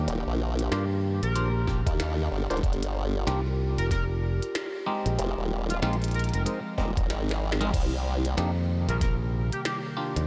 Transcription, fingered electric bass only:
0.72 1.20 G2 loud
1.23 1.83 A#1 loud
3.27 3.75 C2 loud
3.78 4.39 F1 loud
5.06 5.16 A#1 medium
5.82 6.30 A#1 loud
6.33 6.44 F1 loud
8.37 8.86 F2 loud
8.88 9.49 A#1 loud
10.16 10.27 D#2 medium

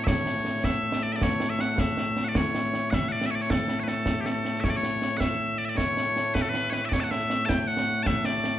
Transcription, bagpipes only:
0.00 8.59 A2 medium
0.00 8.59 A3 medium
0.00 0.07 E5 medium
0.07 0.64 C#5 medium
0.64 1.03 E5 medium
1.03 1.12 D5 medium
1.12 1.23 D5 medium
1.12 1.16 E5 medium
1.23 1.50 C#5 medium
1.50 1.61 E5 medium
1.61 1.70 F#5 loud
1.70 1.79 F#5 medium
1.79 2.24 E5 loud
2.24 2.28 F#5 medium
2.28 2.36 D5 medium
2.36 2.90 C#5 medium
2.90 3.08 E5 medium
2.90 2.94 F#5 medium
3.08 3.26 D5 medium
3.08 3.12 F#5 medium
3.26 3.31 E5 medium
3.31 3.35 C#5 medium
3.35 3.41 D5 medium
3.41 3.51 C#5 medium
3.51 3.80 A4 medium
3.80 3.88 B4 medium
3.80 3.84 C#5 medium
3.88 4.21 A4 medium
4.21 4.26 G4 medium
4.26 4.60 A4 medium
4.60 4.69 C#5 medium
4.60 4.64 E5 medium
4.69 4.76 D5 medium
4.76 5.17 C#5 loud
5.17 5.58 E5 medium
5.17 5.20 F#5 medium
5.58 5.65 D5 medium
5.65 5.69 E5 medium
5.69 5.77 D5 medium
5.77 6.35 C#5 loud
6.35 6.42 B4 loud
6.42 6.49 A4 medium
6.49 6.70 B4 loud
6.70 6.85 B4 medium
6.70 6.74 C#5 medium
6.85 6.93 D5 medium
6.85 6.89 E5 medium
6.93 7.00 C#5 loud
7.00 7.11 F#5 medium
7.00 7.04 A5 medium
7.11 7.45 E5 loud
7.45 7.59 G5 loud
7.45 7.49 A5 loud
7.59 7.68 G5 medium
7.68 8.03 F#5 loud
8.03 8.26 E5 loud
8.03 8.07 A5 loud
8.26 8.59 D5 loud

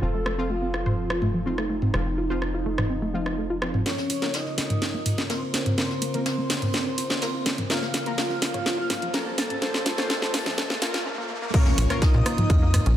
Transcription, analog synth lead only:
0.02 0.46 A4 loud
0.50 1.47 F4 loud
1.46 3.76 D#4 loud
3.86 4.35 C#4 loud
4.34 5.20 D#4 loud
5.30 7.60 C4 loud
7.70 8.14 F4 loud
8.18 9.15 F4 loud
9.14 11.06 A4 loud
11.54 11.98 C#4 loud
12.02 12.88 D#4 loud

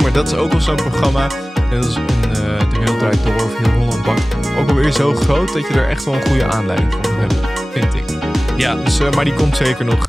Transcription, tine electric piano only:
0.00 0.23 F#3 medium
0.00 0.23 C#4 medium
0.00 0.23 D#4 medium
0.00 0.24 G#4 loud
0.26 0.63 F#3 medium
0.26 0.63 C#4 medium
0.26 0.63 D#4 medium
0.26 0.63 A#4 medium
0.66 0.80 F#3 medium
0.66 0.80 C#4 medium
0.66 0.80 D#4 medium
0.66 0.80 C#5 loud
0.92 2.59 F#3 medium
0.92 2.59 C#4 medium
0.92 2.60 D#4 medium
0.92 2.60 A#4 medium
2.75 2.97 G#3 medium
2.75 2.97 C#4 medium
2.75 2.97 F4 medium
2.75 2.97 A#4 medium
3.00 4.02 G#3 loud
3.00 4.02 C#4 loud
3.00 4.02 F4 loud
3.00 4.03 A#4 loud
4.05 4.40 G#3 medium
4.05 4.41 C#4 medium
4.05 4.41 F4 medium
4.05 4.41 G#4 loud
4.43 4.80 G#3 medium
4.43 4.80 C#4 medium
4.43 4.80 F4 medium
4.43 4.81 A#4 medium
4.83 4.97 G#3 medium
4.83 4.98 C#4 medium
4.83 4.98 F4 medium
4.83 4.98 C#5 loud
5.09 6.23 G#3 medium
5.09 6.24 C#4 medium
5.09 6.24 F4 medium
5.09 6.24 A#4 medium
6.26 6.37 G#3 medium
6.26 6.37 C#4 medium
6.26 6.37 F4 medium
6.26 6.37 C5 loud
6.40 6.49 G#3 medium
6.40 6.49 C#4 medium
6.40 6.49 F4 medium
6.40 6.50 A#4 medium
6.51 6.89 F#3 medium
6.51 6.89 C#4 medium
6.51 6.89 D#4 medium
6.51 6.89 A#4 medium
6.92 7.14 F#3 medium
6.92 7.14 C#4 medium
6.92 7.14 D#4 medium
6.92 7.14 A#4 medium
7.18 8.19 F#3 loud
7.18 8.19 C#4 medium
7.18 8.20 D#4 medium
7.18 8.20 A#4 loud
8.23 8.58 F#3 medium
8.23 8.58 C#4 medium
8.23 8.58 D#4 medium
8.23 8.58 G#4 loud
8.60 8.97 F#3 medium
8.60 8.98 C#4 medium
8.60 8.98 D#4 medium
8.60 8.98 A#4 medium
9.01 9.15 F#3 medium
9.01 9.15 C#4 medium
9.01 9.15 D#4 medium
9.01 9.15 C#5 loud
9.26 10.05 F#3 medium
9.26 10.05 C#4 medium
9.26 10.05 D#4 medium
9.26 10.05 A#4 medium

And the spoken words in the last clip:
Maar dat is ook wel zo'n programma. Net als een eh, De Wereld Draait Door of Heel Holland Bakt. Ook alweer zo groot dat je er echt wel een goede aanleiding voor moet hebben. Vind ik. Ja, Dus, eh, maar die komt zeker nog.